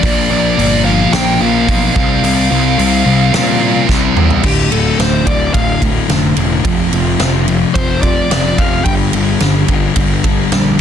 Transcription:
Already playing: D5
0.02 A#1 A#2 F3 A#3, kick, open hi-hat
0.30 A#1 A#2 F3 A#3 D5
0.57 G1 A#2 F3 A#3, open hi-hat
0.85 A#2 F3 A#3 F5
1.13 A#1 A#2 F3 A#3 G5, snare, open hi-hat
1.40 A#1 A#2 F3 A#3 F5
1.68 B1 A#2 F3 A#3, kick, open hi-hat
1.95 C2 C3 G3 C4 F5, kick
2.23 C2 C3 G3 C4, open hi-hat
2.50 C2 C3 G3 C4
2.78 C2 C3 G3 C4, open hi-hat
3.04 C2 C3 G3 C4
3.32 A#2 C3 G3 C4, snare, open hi-hat
3.60 C3 G3 C4
3.87 C2 C3 G3 C4, kick, snare
4.15 E2 C3 G3 C4, mid tom
4.30 floor tom
4.43 D1 D2 A2 D3 G4, kick, crash
4.71 D1 D2 A2 D3 A4, ride
4.98 D1 D2 A2 D3 C5, snare, ride
5.26 D1 D2 A2 D3 D5, kick, ride
5.53 D1 D2 A2 D3 F5, kick, ride
5.81 D2 A2 D3, kick, ride
6.09 F1 D2 A2 D3, snare, ride
6.36 E1 D2 A2 D3, ride
6.64 F1 F2 C3 F3, kick, ride
6.92 F1 F2 C3 F3, ride
7.19 F1 F2 C3 F3, snare, ride
7.48 F2 C3 F3, ride
7.74 F1 F2 C3 F3 C5, kick, ride
8.02 F2 C3 F3 D5, kick, ride
8.30 F1 F2 C3 F3 D5, snare, ride
8.58 F1 F2 C3 F3 F5, kick, ride
8.85 G1 G2 D3 G3 G5, kick, ride
9.13 G1 G2 D3 G3, ride
9.40 G1 G2 D3 G3, snare, ride
9.68 G1 G2 D3 G3, kick, ride
9.96 G1 G2 D3 G3, kick, ride
10.24 G2 D3 G3, kick, ride
10.51 A#1 G2 D3 G3, snare, ride

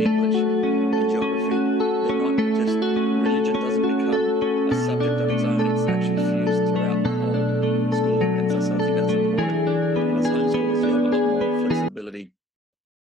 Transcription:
Already playing: A3 D4
0.05 A3 A4
0.34 F#4
0.63 C#4
0.93 A4
1.22 C#4
1.51 F#4
1.80 A4
2.09 C#4
2.38 A3 A4
2.67 E4
2.82 F#4
2.96 C#4
3.26 A4
3.55 C#4
3.84 F#4
4.13 A4
4.42 C#4
4.71 B2 A4
5.00 D4
5.30 A3
5.59 A4
5.88 F#3
6.17 D4
6.47 A4
6.76 A3
7.05 B2 A4
7.34 D4
7.63 A3
7.92 A4
8.21 F#3
8.50 D4
8.79 A4
9.09 A3
9.38 E3 G#4
9.67 D4
9.96 B3
10.25 G#4
10.54 B3
10.83 D4
11.12 G#4
11.41 B3
11.70 E3 G#4

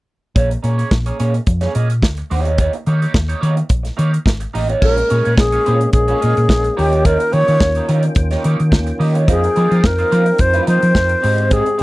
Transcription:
0.35 A#1 A#3 C#4 G#4 C#5, kick, closed hi-hat
0.51 muted clean electric guitar stroke, closed hi-hat
0.63 A#2 A#3 C#4 G#4 C#5, closed hi-hat
0.78 A#3 C#4 G#4 C#5, closed hi-hat
0.91 A#1, muted clean electric guitar stroke, kick, snare
1.06 A#3 C#4 G#4 C#5, closed hi-hat
1.19 A#2 A#3 C#4 G#4 C#5, closed hi-hat
1.34 muted clean electric guitar stroke, closed hi-hat
1.47 F2, muted clean electric guitar stroke, kick, closed hi-hat
1.61 A#3 C#4 G#4 C#5, snare, closed hi-hat
1.74 A#2 A#3 C#4 G#4 D#5, closed hi-hat
1.89 muted clean electric guitar stroke, closed hi-hat
2.02 D2, muted clean electric guitar stroke, kick, snare
2.17 muted clean electric guitar stroke, closed hi-hat
2.30 D#2 A#3 D#4 G4 C#5, open hi-hat
2.45 A#3 D#4 G4 C#5, closed hi-hat
2.58 A#3 D#4 G4 C#5, kick, closed hi-hat
2.73 muted clean electric guitar stroke, closed hi-hat
2.86 D#3 A#3 D#4 G4 C#5, closed hi-hat
3.02 A#3 D#4 G4 C#5, closed hi-hat
3.14 D#2, muted clean electric guitar stroke, kick, snare
3.29 A#3 D#4 G4 C#5, closed hi-hat
3.41 D#3 A#3 D#4 G4 C#5, closed hi-hat
3.56 muted clean electric guitar stroke, closed hi-hat
3.69 A#1, muted clean electric guitar stroke, kick, closed hi-hat
3.83 muted clean electric guitar stroke, snare, closed hi-hat
3.97 D#3 A#3 D#4 G4 C#5, closed hi-hat
4.12 muted clean electric guitar stroke, closed hi-hat
4.26 G#1, muted clean electric guitar stroke, kick, snare
4.40 muted clean electric guitar stroke, closed hi-hat
4.54 A1 A#3 D#4 G4 D#5, open hi-hat
4.69 A#3 D#4 G4 C#5, closed hi-hat
4.81 A#1 G#3 A#3 C#4 F4 G#4 A#4 C#5, kick, crash
4.97 muted clean electric guitar stroke, closed hi-hat
5.10 A#2 C#4 F4 G#4 C#5, closed hi-hat
5.25 A#2 C#4 F4 G#4 C#5, closed hi-hat
5.38 A#1 G#4, muted clean electric guitar stroke, kick, snare
5.52 C#4 F4 G#4 C#5, closed hi-hat
5.65 A#2 C#4 F4 G#4 C#5, closed hi-hat
5.81 muted clean electric guitar stroke, closed hi-hat
5.93 A#1 G#4, muted clean electric guitar stroke, kick, closed hi-hat
6.08 C#4 F4 G#4 C#5, closed hi-hat
6.21 A#2 C#4 F4 G#4 D#5, closed hi-hat
6.36 A#2, muted clean electric guitar stroke, closed hi-hat
6.48 A#1, muted clean electric guitar stroke, kick, snare
6.63 muted clean electric guitar stroke, closed hi-hat
6.77 D#2 D#3 A#3 C#4 D#4 F4 G4 C#5 G5, open hi-hat
6.92 A#3 D#4 G4 C#5, closed hi-hat
7.04 A#3 D#4 G4 A#4 C#5, kick, closed hi-hat
7.19 muted clean electric guitar stroke, closed hi-hat
7.31 D#3 A#3 D#4 G4 C#5, closed hi-hat
7.48 D#3 A#3 D#4 G4 C#5, closed hi-hat
7.60 D#2, kick, snare
7.75 A#3 D#4 G4 C#5, closed hi-hat
7.88 D#3 A#3 D#4 G4 C#5, closed hi-hat
8.03 muted clean electric guitar stroke, closed hi-hat
8.15 D#2, muted clean electric guitar stroke, kick, closed hi-hat
8.31 A#3 D#4 G4 C#5, snare, closed hi-hat
8.43 D#3 A#3 D#4 G4 C#5, closed hi-hat
8.59 D#3, muted clean electric guitar stroke, closed hi-hat
8.71 D#2, muted clean electric guitar stroke, kick, snare
8.87 muted clean electric guitar stroke, closed hi-hat
8.99 D#3 A#3 D#4 G4 D#5, open hi-hat
9.14 A#3 D#4 G4 C#5, closed hi-hat
9.27 F2 F3 A#3 C4 D#4 F4 G#4 A#4 C5, kick, closed hi-hat
9.43 muted clean electric guitar stroke, closed hi-hat
9.56 F3 A#3 D#4 F4 C5, closed hi-hat
9.71 F3 A#3 D#4 F4 C5, closed hi-hat
9.83 F2 A#4, muted clean electric guitar stroke, kick, snare
9.99 A#3 D#4 F4 C5, closed hi-hat
10.11 F3 A#3 D#4 F4 C5, closed hi-hat
10.26 muted clean electric guitar stroke, closed hi-hat
10.38 F2 C5, muted clean electric guitar stroke, kick, closed hi-hat
10.53 A#3 D#4 F4 C5, closed hi-hat
10.66 F3 A#3 D#4 F4 C5 D#5, closed hi-hat
10.81 F3, muted clean electric guitar stroke, closed hi-hat
10.94 F2, muted clean electric guitar stroke, kick, snare
11.09 muted clean electric guitar stroke, closed hi-hat
11.22 G#2 G#3 C4 D#4 G4 C5, open hi-hat
11.37 C4 D#4 G4 C5, closed hi-hat
11.50 C4 D#4 G4 G#4 C5, kick, closed hi-hat
11.65 muted clean electric guitar stroke, closed hi-hat
11.78 C4 D#4 G4 C5, closed hi-hat

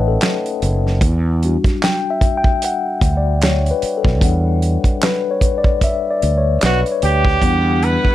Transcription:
Already playing: A1 A3 C#4 D#4 B4 C#5 D#5 E5 F#5 G5 A5
0.08 A4
0.21 snare, clap, closed hi-hat
0.46 closed hi-hat
0.62 F#1, closed hi-hat
0.87 snare
1.01 E2, kick, closed hi-hat
1.43 G3 D4 F#4, closed hi-hat
1.64 muted fretless electric bass stroke, kick, snare, closed hi-hat
1.83 G5, snare, clap, closed hi-hat
2.10 E5
2.21 kick, closed hi-hat
2.38 G5
2.44 kick
2.62 F#5, closed hi-hat
3.01 D2, kick, closed hi-hat
3.17 D5
3.42 C#5, snare, clap, closed hi-hat
3.66 closed hi-hat
3.71 B4
3.82 muted fretless electric bass stroke, closed hi-hat
3.97 A4
4.05 B1, kick, snare
4.21 E2 G3 D4 F#5, kick, closed hi-hat
4.62 closed hi-hat
4.84 muted fretless electric bass stroke, kick, closed hi-hat
5.02 B4, snare, clap, closed hi-hat
5.31 C#5
5.41 kick, closed hi-hat
5.58 D5
5.64 kick
5.81 E5, kick, closed hi-hat
6.11 D5
6.22 D2, closed hi-hat
6.38 C#5
6.61 B1 F#4 B4, snare, clap, closed hi-hat
6.86 closed hi-hat
6.92 C#5
7.02 D2 G4, closed hi-hat
7.25 kick, snare
7.41 E2 D3 G3 B3 D4 E4 F#5, kick, closed hi-hat
7.46 F#5
7.83 B4, closed hi-hat
8.05 muted fretless electric bass stroke, kick, cross-stick

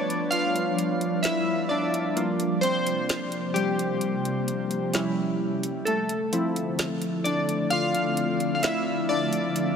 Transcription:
Already playing: F3 G3 A3 B3 D4 F4 B4 C#5 D5
0.10 closed hi-hat
0.31 F4 F5, closed hi-hat
0.56 closed hi-hat
0.79 closed hi-hat
1.01 closed hi-hat
1.23 E4 E5, snare, closed hi-hat
1.69 D4 D5
1.94 closed hi-hat
2.16 C3 A#3 D4 F4, closed hi-hat
2.40 closed hi-hat
2.61 C4 C5, closed hi-hat
2.87 closed hi-hat
3.09 snare, closed hi-hat
3.32 closed hi-hat
3.54 G3 G4, closed hi-hat
3.79 closed hi-hat
4.01 closed hi-hat
4.25 closed hi-hat
4.48 closed hi-hat
4.71 closed hi-hat
4.94 G3 A3 C#4 E4, snare, closed hi-hat
5.63 closed hi-hat
5.85 D3 F3 A3 C4 A4, closed hi-hat
6.09 closed hi-hat
6.33 F3 C4 E4, closed hi-hat
6.56 closed hi-hat
6.79 snare, closed hi-hat
7.02 closed hi-hat
7.24 D4 D5, closed hi-hat
7.49 closed hi-hat
7.70 F4 F5, closed hi-hat
7.95 closed hi-hat
8.17 closed hi-hat
8.40 closed hi-hat
8.55 F5
8.63 E4 E5, snare, closed hi-hat
9.09 D4 D5
9.33 closed hi-hat
9.56 closed hi-hat

